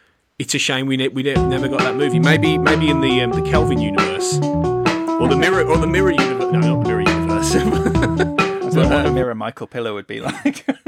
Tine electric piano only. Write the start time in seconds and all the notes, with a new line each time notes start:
1.36 F#4
1.58 D4
1.80 G4
2.01 F#4
2.23 D4
2.45 F#4
2.66 E4
2.88 E4
3.09 F#4
3.31 G4
3.53 F#4
3.76 D4
3.97 G4
4.19 F#4
4.42 D4
4.64 F#4
4.85 E4
5.08 E4
5.30 F#4
5.53 G4
5.75 E4
5.97 D4
6.18 G4
6.40 F#4
6.62 D4
6.85 F#4
7.07 E4
7.29 E4
7.51 F#4
7.72 G4
7.95 E4
8.17 D4
8.38 G4
8.61 F#4
8.84 D4
9.05 F#4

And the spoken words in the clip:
it's a shame we ne- we ne- never got that movie. Maybe maybe in the um, the Kelvin universe. Or the mirror, or the mirror universe. No, not the mirror universe. I don't But, know what um, mirror Michael Piller would be like.